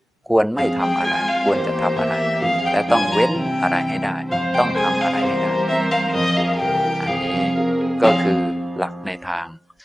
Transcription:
0.57 F2 G#3 C4 G#4 C5 F5
0.81 G5
1.04 F4 G#5
1.28 F5
1.50 E2 A#3 G4 C5
1.96 E2 A#3 G4 C5 E5
2.41 F2 G#3 F4 G#4 C5 F5
2.66 G5
2.87 A#1 F3 F4 C#5 G#5
3.13 A#5
3.34 C2 E3 C4 E4 C5 G5
4.30 F2 G#3 C5 F5
4.54 C3 G5
4.76 C4 G#4 C5 G#5
5.00 C4 F5
5.22 E2 G3 G4 A#4 C5
5.46 E3
5.68 C4 G4 A#4 C5 E5
5.91 C4 F5
6.13 F2 F3 G#4 A#4 D#5
6.36 F4 G#4 F5
6.59 C2 E3 G4 G5
6.85 E4 G4
7.07 F2 F3 G#4 F5
7.33 C3
7.56 C4 F4 G#4 A#4
7.80 C4 G#4
8.03 F2 F3 C4 F4 G#4 F5

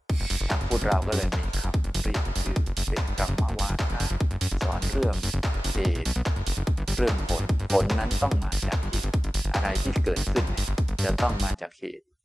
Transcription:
0.10 kick, closed hi-hat, crash
0.20 F#1, closed hi-hat
0.30 F#1, open hi-hat
0.40 F#1, closed hi-hat
0.51 kick, clap, closed hi-hat
0.61 F#1, closed hi-hat
0.71 F#1, open hi-hat
0.81 F#1, closed hi-hat
0.92 kick, closed hi-hat
1.02 F#1, closed hi-hat
1.12 F#2, open hi-hat
1.23 F#1, closed hi-hat
1.33 kick, clap, closed hi-hat
1.43 F#1, closed hi-hat
1.53 F#1, open hi-hat
1.64 F#1, closed hi-hat
1.74 kick, closed hi-hat
1.84 F#1, closed hi-hat
1.94 F#1, open hi-hat
2.05 F#1
2.15 kick, clap, closed hi-hat
2.25 F#1, closed hi-hat
2.36 F#1, open hi-hat
2.46 F#1, closed hi-hat
2.56 kick, closed hi-hat
2.66 F#1, closed hi-hat
2.77 F#1, open hi-hat
2.87 F#1, closed hi-hat
2.97 kick, clap, closed hi-hat
3.07 G1, closed hi-hat
3.18 F#1, open hi-hat
3.28 F#1, closed hi-hat
3.38 kick, closed hi-hat
3.49 F#1, closed hi-hat
3.59 F#1, open hi-hat
3.69 F#1, closed hi-hat
3.79 kick, clap, closed hi-hat
3.90 F#1, closed hi-hat
4.00 F#1, open hi-hat
4.10 F#1, closed hi-hat
4.20 kick, closed hi-hat
4.31 F#1, closed hi-hat
4.41 F#2, open hi-hat
4.51 F#1, closed hi-hat
4.62 kick, clap, closed hi-hat
4.72 F#1, closed hi-hat
4.82 F#1, open hi-hat
4.92 F#1, closed hi-hat
5.03 kick, closed hi-hat
5.13 F#1, open hi-hat
5.23 F#1, open hi-hat
5.33 F#1, closed hi-hat
5.44 kick, clap, closed hi-hat
5.54 F#1, closed hi-hat
5.64 F#1, open hi-hat
5.75 F#1, closed hi-hat
5.85 kick, closed hi-hat
5.95 B1, closed hi-hat
6.05 B1, open hi-hat
6.16 B1, closed hi-hat
6.26 kick, clap, closed hi-hat
6.36 F#1, closed hi-hat
6.46 F#1, open hi-hat
6.57 F#1, closed hi-hat
6.67 kick, closed hi-hat
6.77 G1, closed hi-hat
6.88 G1, open hi-hat
6.98 G1, closed hi-hat
7.08 kick, clap, closed hi-hat
7.18 G1, closed hi-hat
7.29 G1, open hi-hat
7.39 G1, closed hi-hat
7.49 kick, closed hi-hat
7.60 G1, closed hi-hat
7.70 G2, open hi-hat
7.80 G1, closed hi-hat
7.90 kick, clap, closed hi-hat
8.01 G1, closed hi-hat
8.11 G1, open hi-hat
8.21 G1, closed hi-hat
8.31 kick, closed hi-hat
8.42 G1, closed hi-hat
8.52 G1, open hi-hat
8.62 G1, closed hi-hat
8.73 kick, clap, closed hi-hat
8.83 G1, closed hi-hat
8.93 G1, open hi-hat
9.03 G1, closed hi-hat
9.14 kick, closed hi-hat
9.24 G1, closed hi-hat
9.34 G1, open hi-hat
9.44 G1, closed hi-hat
9.55 kick, clap, closed hi-hat
9.65 A1, closed hi-hat
9.75 G1, open hi-hat
9.85 G1, closed hi-hat
9.96 kick, closed hi-hat
10.06 G1, closed hi-hat
10.16 G1, open hi-hat
10.27 G1, closed hi-hat
10.37 kick, clap, closed hi-hat
10.47 G1, closed hi-hat
10.57 G1, open hi-hat
10.68 G1, closed hi-hat
10.78 kick, closed hi-hat
10.88 G1, closed hi-hat
10.98 G2, open hi-hat
11.09 G1, closed hi-hat
11.19 kick, clap, closed hi-hat
11.29 G1, closed hi-hat
11.40 G1, open hi-hat
11.50 G1

